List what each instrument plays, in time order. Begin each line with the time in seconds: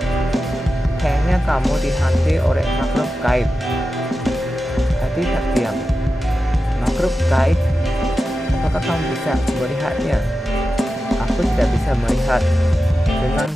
Already playing: string section B2 E3 G4, vibraphone D5
0.01 sub bass E1, clean electric guitar B2 E4 G4, ride
0.20 sub bass E1
0.33 vibraphone E5, snare, ride
0.53 snare
0.66 sub bass E1, kick, ride
0.85 kick
0.99 sub bass A1, vibraphone F#5, ride
1.32 vibraphone G5, kick, ride
1.49 sub bass E1, ride
1.64 vibraphone C5, snare, open hi-hat
1.82 ride
1.97 sub bass E2, ride
2.15 snare
2.29 vibraphone D5, kick, ride
2.47 kick
2.62 sub bass E1, clean electric guitar B3 E4 G4, ride
2.81 sub bass E1, snare
2.96 vibraphone E5, snare, ride
3.28 sub bass E1, kick, ride
3.45 kick
3.60 clean electric guitar B2 E4 G4, vibraphone F#5, ride
3.93 vibraphone E5, ride
4.11 snare
4.25 vibraphone C5, snare, ride
4.58 ride
4.77 sub bass B1, snare
4.90 sub bass E1, string section E3 C4, vibraphone D5, kick, ride
5.22 sub bass E1, clean electric guitar C4 E4 G4, ride
5.43 sub bass E1
5.56 vibraphone E5, snare, ride, maracas
5.75 snare
5.89 sub bass E1, kick, ride
6.07 kick
6.21 sub bass A1, vibraphone F#5, ride
6.54 vibraphone G5, kick, ride
6.71 sub bass E1, ride
6.86 vibraphone C5, snare, open hi-hat, maracas
7.04 ride
7.19 sub bass E2, ride
7.38 snare
7.50 string section G5, kick, ride
7.56 vibraphone D5
7.70 kick
7.84 sub bass E1, clean electric guitar C4 E4 G4, ride
8.02 sub bass E1, snare
8.17 vibraphone E5, snare, ride, maracas
8.49 sub bass E1, vibraphone G5, kick, ride
8.67 kick
8.82 clean electric guitar C4 E4 G4, ride
9.15 ride
9.33 sub bass B1, snare
9.47 vibraphone C5, snare, ride, maracas
9.80 ride
9.99 snare
10.12 sub bass E1, string section C3 A3 G4, vibraphone D5, kick, ride
10.45 sub bass E1, clean electric guitar A3 C4 G4, ride
10.64 sub bass E1
10.78 vibraphone E5, snare, ride, maracas
10.96 snare
11.11 sub bass E1, snare, ride
11.28 snare, ride
11.42 sub bass A1, vibraphone F#5, snare, ride
11.61 snare, ride
11.76 vibraphone G5, kick, ride
11.94 sub bass E1, ride
12.08 vibraphone C5, snare, open hi-hat, maracas
12.26 ride
12.41 sub bass E2, ride
12.73 vibraphone D5, string section F#5, kick, ride
12.90 kick
13.06 sub bass E1, clean electric guitar A3 C4 G4, vibraphone E5, kick, ride
13.24 sub bass E1
13.39 vibraphone C5, ride, maracas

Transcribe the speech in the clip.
Kayaknya kamu dihantui oleh makhluk gaib. Adi terdiam. Makhluk gaib? Apakah kamu bisa melihatnya? Aku tidak bisa melihat dengan